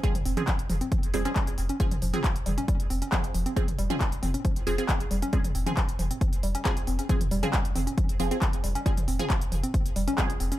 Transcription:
<<
  \new Staff \with { instrumentName = "Synth stab" } { \time 4/4 \key f \minor \tempo 4 = 136 <f c' aes'>16 r8 <f c' aes'>16 r4. <f c' aes'>16 <f c' aes'>16 r4 | <f c' aes'>16 r8 <f c' aes'>16 r2 <f c' aes'>4 | <f c' aes'>16 r8 <f c' aes'>16 r4. <f c' aes'>16 <f c' aes'>16 r4 | <f c' aes'>16 r8 <f c' aes'>16 r2 <f c' aes'>4 |
<f c' aes'>16 r8 <f c' aes'>16 r4. <f c' aes'>16 <f c' aes'>16 r4 | <f c' aes'>16 r8 <f c' aes'>16 r2 <f c' aes'>4 | }
  \new Staff \with { instrumentName = "Synth arpeggio sound" } { \clef bass \time 4/4 \key f \minor g16 r16 c'16 des'16 f16 r16 f16 c'16 f16 r16 g16 des'16 g16 r16 c'16 des'16 | f16 r16 f16 c'16 f16 r16 g16 des'16 g16 r16 c'16 des'16 f16 r16 f16 c'16 | f16 r16 g16 des'16 g16 r16 c'16 des'16 f16 r16 f16 c'16 f16 r16 g16 des'16 | g16 r16 c'16 des'16 f16 r16 f16 c'16 f16 r16 g16 des'16 g16 r16 c'16 des'16 |
f16 r16 g16 des'16 g16 r16 c'16 des'16 f16 r16 f16 c'16 f16 r16 g16 des'16 | g16 r16 c'16 des'16 f16 r16 f16 c'16 f16 r16 g16 des'16 g16 r16 c'16 des'16 | }
  \new Staff \with { instrumentName = "Sub bass" } { \clef bass \time 4/4 \key f \minor r16 f,,16 f,,16 r8 f,,16 f,,16 r8 f,,16 f,,16 r8 f,,16 f,,16 r16 | r16 f,,16 f,,16 r8 f,,16 f,,16 r8 f,,16 f,,16 r8 f,,16 f,,16 r16 | r16 f,,16 f,,16 r8 f,,16 f,,16 r8 f,,16 f,,16 r8 f,,16 f,,16 r16 | r16 f,,16 f,,16 r8 f,,16 f,,16 r8 f,,16 f,,16 r8 f,,16 f,,16 r16 |
r16 f,,16 f,,16 r8 f,,16 f,,16 r8 f,,16 f,,16 r8 f,,16 f,,16 r16 | r16 f,,16 f,,16 r8 f,,16 f,,16 r8 f,,16 f,,16 r8 f,,16 f,,16 r16 | }
  \new DrumStaff \with { instrumentName = "Drums" } \drummode { \time 4/4 <hh bd>16 <hh toml>16 hho16 <hh toml>16 <hc hh bd>16 hh16 <hho toml>16 hh16 <hh bd>16 hh16 hho16 hh16 <hc hh bd>16 hh16 hho16 hh16 | <hh bd>16 <hh toml>16 hho16 <hh toml>16 <hc hh bd>16 hh16 <hho toml>16 hh16 <hh bd>16 hh16 hho16 hh16 <hc hh bd>16 hh16 hho16 hh16 | <hh bd>16 <hh toml>16 hho16 <hh toml>16 <hc hh bd>16 hh16 <hho toml>16 hh16 <hh bd>16 hh16 hho16 hh16 <hc hh bd>16 hh16 hho16 hh16 | <hh bd>16 <hh toml>16 hho16 <hh toml>16 <hc hh bd>16 hh16 <hho toml>16 hh16 <hh bd>16 hh16 hho16 hh16 <hc hh bd>16 hh16 hho16 hh16 |
<hh bd>16 <hh toml>16 hho16 <hh toml>16 <hc hh bd>16 hh16 <hho toml>16 hh16 <hh bd>16 hh16 hho16 hh16 <hc hh bd>16 hh16 hho16 hh16 | <hh bd>16 <hh toml>16 hho16 <hh toml>16 <hc hh bd>16 hh16 <hho toml>16 hh16 <hh bd>16 hh16 hho16 hh16 <hc hh bd>16 hh16 hho16 hh16 | }
>>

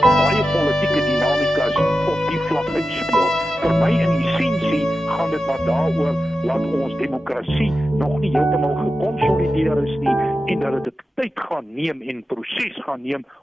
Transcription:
<<
  \new Staff \with { instrumentName = "Violin" } { \time 4/4 \key d \major \tempo 4 = 67 e''8 d''4. b'4 e''4 | cis''2.~ cis''8 r8 | r1 | }
  \new Staff \with { instrumentName = "Grand piano" } { \time 4/4 \key d \major <b' g'' b''>2 <cis'' cis'''>4. <b' b''>8 | <e' cis'' e''>2.~ <e' cis'' e''>8 r8 | r4 <fis' fis''>4 <a' a''>4 <g' g''>4 | }
  \new Staff \with { instrumentName = "Grand piano" } { \time 4/4 \key d \major g,,4 <d' fis'>4 gis,,4 <d' e'>4 | a,,4 <a cis' e'>4 e,4 <a cis' e'>4 | d,8 a8 d'8 a8 cis,8 a8 e'8 a8 | }
>>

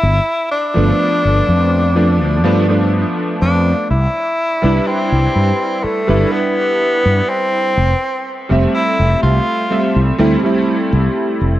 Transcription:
<<
  \new Staff \with { instrumentName = "Tenor saxophone" } { \time 4/4 \key c \major \tempo 4 = 62 e'8 d'2~ d'8 r8 d'8 | e'4 c'4 a8 b4 c'8~ | c'8 r8 e'8 f'4 r4. | }
  \new Staff \with { instrumentName = "Electric grand piano" } { \time 4/4 \key c \major r8. <f a b d'>4~ <f a b d'>16 <f a b d'>8 <f a b d'>16 <f a b d'>4~ <f a b d'>16 | r8. <g d' e' b'>4. <g d' e' b'>4.~ <g d' e' b'>16 | r8. <g a c' e''>4~ <g a c' e''>16 <g a c' e''>8 <g a c' e'>16 <g a c' e'>4~ <g a c' e'>16 | }
  \new Staff \with { instrumentName = "Fretless electric bass" } { \clef bass \time 4/4 \key c \major g,,16 r8 g,,16 r16 g,,16 f,8. d,16 g,8 r8 f,16 r16 | c,16 r8 c,16 r16 c,16 g,16 r8 g,,16 r8. g,16 r8 | f,,16 r8 f,,16 r16 f,,16 c,16 r8 c,16 d,16 r8 c,16 r16 f,,16 | }
>>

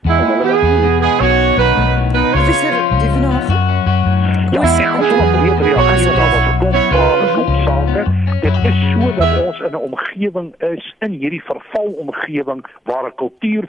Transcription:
<<
  \new Staff \with { instrumentName = "Horn section" } { \time 12/8 \key e \major \tempo 4. = 105 <gis e'>4 <b gis'>4. <b gis'>8 <fis' cis''>4 <dis' b'>4 r8 <dis' b'>8 | <eis' cis''>4 r1 r4 | <gis e'>4 <b gis'>4. <b gis'>8 <fis' cis''>4 <e' cis''>4 r8 <e' cis''>8 | <eis' b'>4 r1 r4 |
e''8 r1 r4. | }
  \new Staff \with { instrumentName = "Clean electric guitar" } { \time 12/8 \key e \major << { b8 b8 b8 b4 gis8 <dis b cis' fis'>8 cis'8 fis'2 | eis'8 cis'8 eis'8 cis'4 b8 fis'8 cis'8 fis'2 | b8 b8 b2 fis'8 cis'8 fis'4. b8 | eis'8 cis'8 eis'8 cis'4 b8 r8 cis'8 e'16 fis'16 cis'4 a8 |
<e gis b gis'>8 r1 r4. | } \\ { r4 e4 b,4 b,4 dis8 gis,8 a,8 b,8 | cis4 eis4 gis,4 fis,4 fis8 a,8 gis,8 r8 | e,4 e8 fis,8 r8 a,8 b,4 r4 fis,4 | cis4 eis4 gis,4 r4 fis4 cis4 |
e,8 r1 r4. | } >> }
  \new Staff \with { instrumentName = "Fingered electric bass" } { \clef bass \time 12/8 \key e \major e,8 r4 e,4. b,,4 b,,8 b,,4. | cis,8 r4 cis,4. fis,4 fis,8 fis,4. | e,8 r4 e,4. b,,4 b,,8 b,,4. | cis,8 r4 cis,4. fis,4 fis,8 fis,4. |
e,8 r1 r4. | }
>>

